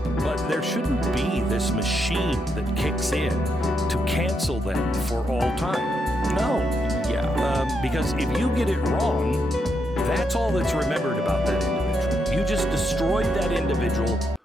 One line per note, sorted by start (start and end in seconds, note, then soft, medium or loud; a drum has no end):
0.00 0.43 B1 loud
0.00 4.39 G3 medium
0.00 4.39 E5 medium
0.00 4.39 F#5 medium
0.00 4.39 D6 medium
0.05 high conga medium
0.05 low conga medium
0.05 cabasa soft
0.17 0.97 E3 medium
0.17 0.98 G3 medium
0.17 0.99 B3 medium
0.17 0.99 D4 medium
0.17 kick loud
0.17 open hi-hat soft
0.17 cabasa medium
0.22 1.00 F#4 medium
0.38 open hi-hat soft
0.38 cabasa soft
0.52 cross-stick medium
0.52 open hi-hat soft
0.52 cabasa soft
0.71 cabasa soft
0.84 1.24 B1 medium
0.84 low conga medium
0.84 cabasa medium
1.01 2.11 E3 medium
1.01 2.11 G3 medium
1.01 2.12 B3 medium
1.01 2.12 D4 medium
1.01 open hi-hat soft
1.01 low conga medium
1.01 cabasa soft
1.06 2.13 F#4 medium
1.17 open hi-hat medium
1.17 cabasa soft
1.35 1.74 B1 medium
1.35 cabasa soft
1.50 cabasa medium
1.68 open hi-hat soft
1.68 high conga medium
1.68 low conga medium
1.68 cabasa soft
1.82 3.14 B1 medium
1.82 open hi-hat soft
1.82 cabasa soft
2.01 cabasa soft
2.14 2.35 E3 medium
2.14 2.36 G3 medium
2.14 2.36 B3 medium
2.14 2.36 D4 medium
2.14 2.37 F#4 loud
2.14 high conga medium
2.14 cabasa medium
2.33 kick medium
2.33 open hi-hat soft
2.33 low conga medium
2.33 cabasa soft
2.47 open hi-hat medium
2.47 low conga medium
2.47 cabasa soft
2.66 high conga medium
2.66 cabasa soft
2.78 3.58 E3 medium
2.78 3.59 G3 medium
2.78 3.59 B3 medium
2.78 3.60 D4 medium
2.78 kick loud
2.78 open hi-hat soft
2.78 cabasa medium
2.82 3.60 F#4 medium
2.98 open hi-hat soft
2.98 cabasa soft
3.12 4.34 D2 loud
3.12 cross-stick medium
3.12 open hi-hat soft
3.12 cabasa soft
3.30 open hi-hat soft
3.30 low conga medium
3.30 cabasa soft
3.46 cabasa medium
3.61 4.40 E3 medium
3.61 4.41 G3 medium
3.61 4.41 B3 medium
3.61 4.42 D4 medium
3.61 open hi-hat soft
3.61 low conga medium
3.61 cabasa soft
3.66 4.43 F#4 medium
3.78 open hi-hat medium
3.78 cabasa soft
3.97 cabasa soft
4.10 low conga medium
4.10 cabasa medium
4.29 open hi-hat soft
4.29 cabasa soft
4.43 5.65 B1 medium
4.43 9.61 F#3 medium
4.43 9.61 B4 medium
4.43 9.61 A5 medium
4.43 kick loud
4.43 open hi-hat medium
4.43 cabasa soft
4.61 cabasa soft
4.74 4.96 D3 medium
4.74 4.96 A3 medium
4.74 4.96 B3 medium
4.74 4.97 C#4 medium
4.74 4.97 F#4 medium
4.74 high conga medium
4.74 low conga medium
4.74 cabasa medium
4.94 open hi-hat soft
4.94 low conga medium
4.94 cabasa soft
5.08 open hi-hat medium
5.08 cabasa soft
5.27 high conga medium
5.27 cabasa soft
5.40 6.19 D3 medium
5.40 6.20 A3 medium
5.40 6.20 B3 medium
5.40 6.21 C#4 medium
5.40 5.57 G5 loud
5.40 kick medium
5.40 open hi-hat soft
5.40 cabasa medium
5.44 6.22 F#3 medium
5.59 open hi-hat soft
5.59 low conga medium
5.59 cabasa soft
5.74 6.36 A5 loud
5.74 cross-stick medium
5.74 open hi-hat soft
5.74 cabasa soft
5.92 cabasa soft
6.06 6.46 B1 medium
6.06 cabasa medium
6.22 7.32 D3 medium
6.22 7.33 A3 medium
6.22 7.33 B3 medium
6.22 7.34 C#4 medium
6.22 open hi-hat soft
6.22 low conga medium
6.22 cabasa soft
6.27 7.35 F#4 medium
6.39 7.07 E5 medium
6.39 open hi-hat medium
6.39 low conga medium
6.39 cabasa soft
6.57 6.95 B1 medium
6.57 cabasa soft
6.72 cabasa medium
6.90 open hi-hat soft
6.90 high conga medium
6.90 cabasa soft
7.04 8.36 B1 medium
7.04 7.37 D5 loud
7.04 open hi-hat medium
7.04 cabasa soft
7.22 low conga medium
7.22 cabasa soft
7.35 7.57 D3 medium
7.35 7.57 A3 medium
7.35 7.57 B3 medium
7.35 7.58 C#4 medium
7.35 7.58 F#4 loud
7.35 7.99 A5 medium
7.35 high conga medium
7.35 cabasa medium
7.55 kick medium
7.55 open hi-hat soft
7.55 low conga medium
7.55 cabasa soft
7.69 open hi-hat medium
7.69 cabasa soft
7.88 high conga medium
7.88 cabasa soft
8.00 8.80 D3 medium
8.00 8.81 A3 medium
8.00 8.81 B3 medium
8.00 8.82 C#4 medium
8.00 kick medium
8.00 open hi-hat soft
8.00 low conga medium
8.00 cabasa medium
8.04 8.82 F#4 medium
8.20 open hi-hat soft
8.20 cabasa soft
8.35 9.56 D2 loud
8.35 cross-stick medium
8.35 open hi-hat soft
8.35 cabasa soft
8.53 cabasa soft
8.68 cabasa medium
8.83 9.62 D3 medium
8.83 9.63 A3 medium
8.83 9.63 B3 medium
8.83 9.64 C#4 medium
8.83 open hi-hat soft
8.83 low conga medium
8.83 cabasa soft
8.88 9.64 F#4 medium
9.00 9.48 A4 medium
9.00 open hi-hat medium
9.00 cabasa soft
9.19 cabasa soft
9.33 cabasa medium
9.51 10.13 B4 loud
9.51 open hi-hat soft
9.51 cabasa soft
9.65 10.87 B1 loud
9.65 12.24 G3 medium
9.65 14.36 E5 medium
9.65 14.36 F#5 medium
9.65 kick loud
9.65 open hi-hat medium
9.65 low conga medium
9.65 cabasa soft
9.85 cabasa soft
9.96 10.18 E3 medium
9.96 10.18 G3 medium
9.96 10.18 B3 medium
9.96 10.19 D4 medium
9.96 10.19 F#4 loud
9.96 high conga medium
9.96 cabasa medium
10.15 10.61 C#5 medium
10.15 open hi-hat soft
10.15 low conga medium
10.15 cabasa soft
10.31 open hi-hat medium
10.31 cabasa soft
10.48 high conga medium
10.48 low conga medium
10.48 cabasa soft
10.60 11.41 E3 medium
10.60 11.41 G3 medium
10.60 11.42 B3 medium
10.60 11.42 D4 medium
10.60 10.98 E5 loud
10.60 kick loud
10.60 open hi-hat soft
10.60 cabasa medium
10.65 11.43 F#4 loud
10.82 open hi-hat soft
10.82 cabasa soft
10.96 11.96 D5 loud
10.96 cross-stick medium
10.96 open hi-hat medium
10.96 cabasa soft
11.15 cabasa soft
11.28 11.68 B1 medium
11.28 low conga medium
11.28 cabasa medium
11.44 12.23 E3 medium
11.44 12.24 G3 medium
11.44 12.24 B3 medium
11.44 12.25 D4 medium
11.44 open hi-hat soft
11.44 low conga medium
11.44 cabasa soft
11.49 12.25 F#4 medium
11.61 open hi-hat medium
11.61 cabasa soft
11.79 12.17 B1 medium
11.79 cabasa soft
11.94 14.22 C#5 loud
11.94 cabasa medium
12.11 open hi-hat soft
12.11 high conga medium
12.11 low conga medium
12.11 cabasa soft
12.26 13.58 F#1 loud
12.26 14.36 G3 medium
12.26 14.36 A#5 medium
12.26 open hi-hat medium
12.26 cabasa soft
12.45 cabasa soft
12.57 12.79 E3 medium
12.57 12.79 G3 medium
12.57 12.79 A#3 medium
12.57 12.80 C#4 medium
12.57 12.80 F#4 loud
12.57 open hi-hat soft
12.57 high conga medium
12.57 cabasa medium
12.76 kick medium
12.76 open hi-hat soft
12.76 low conga medium
12.76 cabasa soft
12.91 open hi-hat medium
12.91 low conga medium
12.91 cabasa soft
13.09 high conga medium
13.09 cabasa soft
13.21 14.02 E3 medium
13.21 14.02 G3 medium
13.21 14.03 A#3 medium
13.21 14.03 C#4 medium
13.21 kick loud
13.21 open hi-hat soft
13.21 cabasa medium
13.26 14.04 F#4 medium
13.42 open hi-hat soft
13.42 cabasa soft
13.56 14.36 C#2 medium
13.56 cross-stick medium
13.56 open hi-hat medium
13.56 cabasa soft
13.74 open hi-hat soft
13.74 low conga medium
13.74 cabasa soft
13.89 cabasa medium
14.07 open hi-hat soft
14.07 low conga medium
14.07 cabasa soft
14.21 open hi-hat medium
14.21 cabasa soft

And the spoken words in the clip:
But there shouldn't be this machine that kicks in to cancel them for all time. No. yeah Um, because if you get it wrong, that's all that's remembered about that individual. You just destroyed that individual